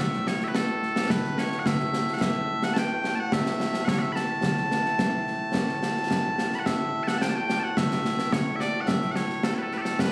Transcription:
0.00 10.12 A2 medium
0.00 10.12 A3 medium
0.00 0.27 E5 medium
0.13 snare soft
0.27 0.44 C#5 medium
0.27 snare medium
0.41 0.48 E5 medium
0.41 snare soft
0.48 0.56 B4 medium
0.55 1.11 A4 medium
0.55 snare loud
0.82 snare soft
0.96 snare medium
1.10 1.39 B4 loud
1.10 concert bass drum medium
1.10 snare loud
1.24 snare soft
1.38 1.59 C#5 medium
1.38 snare medium
1.52 snare soft
1.59 1.67 F#5 medium
1.66 2.14 E5 loud
1.66 concert bass drum medium
1.66 snare loud
1.80 snare soft
1.94 snare medium
2.08 snare soft
2.14 2.21 F#5 medium
2.21 2.64 E5 loud
2.21 concert bass drum medium
2.21 snare loud
2.63 2.74 F#5 loud
2.63 snare medium
2.74 2.78 A5 loud
2.74 snare loud
2.78 3.15 G5 loud
3.04 snare medium
3.15 3.20 A5 medium
3.20 3.33 F#5 medium
3.32 3.85 E5 loud
3.32 concert bass drum medium
3.32 snare loud
3.46 snare medium
3.60 snare medium
3.74 snare medium
3.85 3.99 C#5 loud
3.85 3.89 F#5 loud
3.85 concert bass drum medium
3.85 snare loud
3.99 4.12 E5 loud
3.99 4.02 F#5 loud
4.12 6.55 A5 loud
4.12 4.16 B5 loud
4.12 snare medium
4.43 concert bass drum medium
4.43 snare medium
4.57 snare soft
4.71 snare medium
4.85 snare soft
4.99 concert bass drum medium
4.99 snare loud
5.27 snare soft
5.54 concert bass drum medium
5.54 snare loud
5.69 snare soft
5.83 snare medium
5.96 snare soft
6.11 concert bass drum medium
6.11 snare loud
6.38 snare medium
6.52 6.59 B5 medium
6.52 snare soft
6.59 6.66 F#5 medium
6.66 7.03 E5 loud
6.66 concert bass drum medium
6.66 snare medium
7.03 7.08 A5 medium
7.08 7.18 F#5 medium
7.08 snare medium
7.18 7.29 G5 medium
7.18 7.22 A5 medium
7.18 snare loud
7.29 7.36 A5 medium
7.36 7.59 G5 medium
7.50 snare medium
7.59 7.64 A5 medium
7.64 7.77 F#5 medium
7.77 8.33 E5 medium
7.77 concert bass drum medium
7.77 snare medium
7.91 snare medium
8.05 snare medium
8.19 snare medium
8.32 8.56 C#5 medium
8.32 concert bass drum medium
8.32 snare loud
8.56 8.60 E5 medium
8.60 8.81 D5 medium
8.60 snare medium
8.81 8.88 F#5 medium
8.88 9.11 E5 loud
8.88 concert bass drum medium
8.88 snare medium
9.02 snare soft
9.11 9.16 F#5 medium
9.16 9.44 C#5 medium
9.16 snare medium
9.30 snare soft
9.43 9.54 A4 medium
9.43 snare loud
9.54 9.63 B4 medium
9.54 9.58 C#5 medium
9.63 9.74 A4 medium
9.71 9.78 B4 medium
9.71 snare soft
9.78 9.81 G4 medium
9.78 10.01 A4 medium
9.85 snare medium
9.99 10.12 B4 medium
9.99 concert bass drum medium
9.99 snare loud

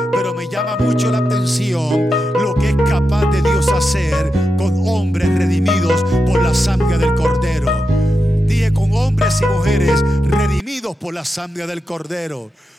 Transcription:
0.00 0.75 B2 medium
0.00 0.75 B3 soft
0.00 0.75 D#4 soft
0.00 0.75 F#4 medium
0.00 0.13 A#4 medium
0.13 0.59 B4 medium
0.57 0.63 D#5 medium
0.64 0.70 D#5 soft
0.72 0.78 D#5 soft
0.78 2.53 B2 medium
0.78 1.88 B3 soft
0.78 1.88 D#4 soft
0.78 1.88 G#4 medium
0.78 0.85 D#5 soft
0.86 0.94 D#5 soft
0.96 1.01 D#5 soft
1.03 1.09 D#5 soft
1.10 1.16 D#5 soft
1.18 1.25 D#5 soft
1.26 1.30 D#5 soft
1.31 1.39 D#5 medium
1.90 2.55 B3 soft
1.90 2.56 D#4 soft
1.90 2.56 G#4 medium
2.12 2.35 D#5 medium
2.35 2.80 B4 medium
2.56 4.30 C#2 medium
2.56 4.30 C#4 soft
2.56 4.30 E4 soft
2.56 4.31 G#4 medium
2.79 3.25 A#4 medium
3.22 3.32 G#4 medium
3.45 3.68 A#4 medium
3.68 4.09 B4 medium
4.12 4.97 C#5 medium
4.33 5.21 F#2 medium
4.33 5.20 B3 medium
4.33 5.21 C#4 soft
4.33 5.21 F#4 medium
5.22 6.10 F#2 medium
5.22 6.09 A#3 medium
5.22 6.10 C#4 medium
5.22 6.10 F#4 medium
5.68 5.88 D#5 medium
5.90 6.35 B4 medium
6.10 7.85 B1 medium
6.10 7.85 B3 medium
6.10 7.85 D#4 soft
6.10 7.85 F#4 medium
6.35 6.75 A#4 medium
6.80 6.90 G#4 medium
7.02 7.22 A#4 medium
7.25 7.65 B4 medium
7.67 8.51 D#5 medium
7.88 9.62 G#1 medium
7.88 9.62 B3 medium
7.88 9.62 D#4 medium
7.88 9.63 G#4 medium
9.21 9.44 D#5 medium
9.43 9.89 B4 medium
9.65 10.60 C#2 medium
9.65 10.60 C#4 medium
9.65 10.60 F4 soft
9.65 10.60 G#4 medium
9.88 10.34 A#4 medium
10.32 10.60 G#4 medium

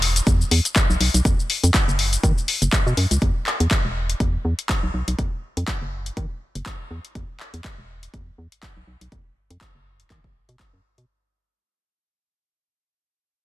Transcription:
0.00 0.21 E1 medium
0.00 open hi-hat loud
0.16 closed hi-hat medium
0.16 shaker medium
0.27 0.44 E2 loud
0.27 kick loud
0.27 closed hi-hat soft
0.27 shaker medium
0.41 shaker soft
0.51 0.60 E2 loud
0.51 open hi-hat loud
0.65 closed hi-hat medium
0.65 shaker medium
0.76 kick loud
0.76 clap loud
0.76 closed hi-hat soft
0.76 shaker medium
0.90 0.97 B1 medium
0.90 shaker soft
1.01 1.10 B1 medium
1.01 open hi-hat medium
1.14 1.21 B1 medium
1.14 closed hi-hat medium
1.14 shaker medium
1.25 1.34 F2 medium
1.25 kick loud
1.25 closed hi-hat soft
1.25 shaker medium
1.40 shaker soft
1.50 open hi-hat loud
1.64 1.71 F2 loud
1.64 closed hi-hat medium
1.64 shaker medium
1.74 kick loud
1.74 clap loud
1.74 closed hi-hat soft
1.74 shaker medium
1.88 2.18 F#1 medium
1.88 shaker soft
1.99 open hi-hat medium
2.13 closed hi-hat medium
2.13 shaker medium
2.23 2.33 D#3 medium
2.23 kick loud
2.23 closed hi-hat soft
2.23 shaker medium
2.38 shaker soft
2.48 open hi-hat loud
2.62 2.69 F#1 medium
2.62 closed hi-hat medium
2.62 shaker medium
2.73 kick loud
2.73 clap loud
2.73 closed hi-hat soft
2.73 shaker soft
2.86 2.94 B2 loud
2.86 shaker soft
2.97 3.06 F#2 medium
2.97 open hi-hat medium
3.11 3.18 C#2 medium
3.11 closed hi-hat medium
3.11 shaker medium
3.22 3.31 E2 loud
3.22 kick loud
3.22 closed hi-hat soft
3.46 clap medium
3.60 3.67 E2 loud
3.60 closed hi-hat medium
3.71 kick loud
3.71 clap loud
3.71 closed hi-hat soft
3.85 4.14 E1 medium
4.10 closed hi-hat medium
4.20 4.37 E2 loud
4.20 kick loud
4.20 closed hi-hat soft
4.45 4.54 E2 loud
4.59 closed hi-hat medium
4.69 kick loud
4.69 clap loud
4.69 closed hi-hat soft
4.83 4.90 B1 medium
4.94 5.03 B1 medium
5.08 5.15 B1 medium
5.08 closed hi-hat medium
5.19 5.28 F2 medium
5.19 kick loud
5.19 closed hi-hat soft
5.57 5.64 F2 loud
5.57 closed hi-hat medium
5.68 kick loud
5.68 clap loud
5.68 closed hi-hat soft
5.82 6.11 F#1 medium
6.06 closed hi-hat medium
6.17 6.26 D#3 medium
6.17 kick loud
6.17 closed hi-hat soft
6.55 6.62 F#1 medium
6.55 closed hi-hat medium
6.66 kick loud
6.66 clap loud
6.66 closed hi-hat soft
6.91 7.00 E2 loud
7.05 closed hi-hat medium
7.15 7.24 E2 medium
7.15 kick loud
7.15 closed hi-hat soft
7.40 clap medium
7.54 7.61 E2 medium
7.54 closed hi-hat medium
7.64 kick loud
7.64 clap loud
7.64 closed hi-hat soft
7.78 8.08 E1 medium
8.03 closed hi-hat medium
8.14 8.31 E2 loud
8.14 kick loud
8.14 closed hi-hat medium
8.38 8.47 E2 loud
8.52 closed hi-hat medium
8.63 kick loud
8.63 clap loud
8.63 closed hi-hat soft
8.77 8.84 B1 medium
8.87 8.97 B1 medium
9.01 9.08 B1 medium
9.01 closed hi-hat medium
9.12 9.21 F2 medium
9.12 kick loud
9.12 closed hi-hat soft
9.50 9.57 F2 loud
9.50 closed hi-hat medium
9.61 kick loud
9.61 clap loud
9.61 closed hi-hat soft
9.75 10.04 F#1 medium
10.00 closed hi-hat medium
10.10 10.19 D#3 medium
10.10 kick loud
10.10 clap medium
10.10 closed hi-hat soft
10.24 kick medium
10.49 10.56 B2 medium
10.49 closed hi-hat medium
10.60 kick loud
10.60 clap loud
10.60 closed hi-hat soft
10.73 10.80 F#2 medium
10.98 11.05 B2 medium
10.98 closed hi-hat medium

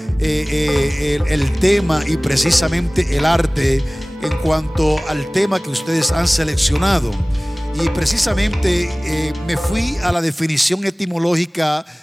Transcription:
0.00 7.19 A2 medium
0.00 7.19 A3 medium
0.08 0.74 A1 loud
0.08 kick loud
0.24 closed hi-hat soft
0.31 8.46 B4 medium
0.46 closed hi-hat medium
0.51 3.83 G4 medium
0.61 4.84 C4 medium
0.68 low woodblock medium
0.75 1.19 A1 loud
0.75 finger snap loud
0.75 low woodblock medium
0.90 kick medium
0.90 closed hi-hat medium
1.19 1.41 A1 medium
1.19 kick loud
1.19 low woodblock medium
1.35 closed hi-hat medium
1.41 2.52 C2 medium
1.41 finger snap loud
1.57 closed hi-hat soft
1.79 closed hi-hat medium
2.01 closed hi-hat soft
2.23 closed hi-hat medium
2.46 low woodblock medium
2.52 3.20 A1 medium
2.52 low woodblock medium
2.68 kick medium
2.68 closed hi-hat medium
2.97 kick loud
3.12 closed hi-hat medium
3.19 4.07 E1 loud
3.19 finger snap loud
3.34 kick loud
3.34 closed hi-hat soft
3.57 closed hi-hat medium
3.64 10.13 A4 medium
3.64 kick loud
3.79 closed hi-hat soft
4.01 closed hi-hat medium
4.24 low woodblock medium
4.31 4.74 A1 medium
4.31 finger snap loud
4.31 low woodblock medium
4.46 kick medium
4.46 closed hi-hat medium
4.70 10.13 D4 medium
4.75 kick loud
4.75 low woodblock soft
4.90 closed hi-hat medium
4.97 finger snap loud
5.13 closed hi-hat soft
5.35 closed hi-hat medium
5.57 closed hi-hat soft
5.79 closed hi-hat medium
6.01 low woodblock medium
6.09 6.30 A1 loud
6.09 low woodblock medium
6.24 kick medium
6.24 closed hi-hat medium
6.53 kick loud
6.68 6.99 C2 loud
6.68 closed hi-hat medium
6.76 finger snap loud
6.90 kick loud
6.90 closed hi-hat soft
6.98 7.19 G1 medium
7.12 closed hi-hat medium
7.20 7.86 A1 loud
7.20 10.13 A2 loud
7.20 kick loud
7.35 closed hi-hat soft
7.44 10.13 A3 medium
7.57 closed hi-hat medium
7.79 low woodblock medium
7.86 8.30 A1 loud
7.86 finger snap loud
7.86 low woodblock medium
8.01 kick medium
8.01 closed hi-hat medium
8.31 8.52 A1 medium
8.31 kick loud
8.31 low woodblock medium
8.42 10.13 F4 medium
8.42 closed hi-hat soft
8.53 9.63 C2 loud
8.53 finger snap loud
8.68 closed hi-hat soft
8.90 closed hi-hat medium
9.13 closed hi-hat soft
9.35 closed hi-hat medium
9.57 low woodblock medium
9.64 10.13 A1 loud
9.64 low woodblock medium
9.79 kick medium
9.79 closed hi-hat medium
10.09 kick loud

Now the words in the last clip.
eh, eh, el, tema y precisamente el arte en cuanto al tema que ustedes han seleccionado. Y precisamente eh, me fui a la definición etimológica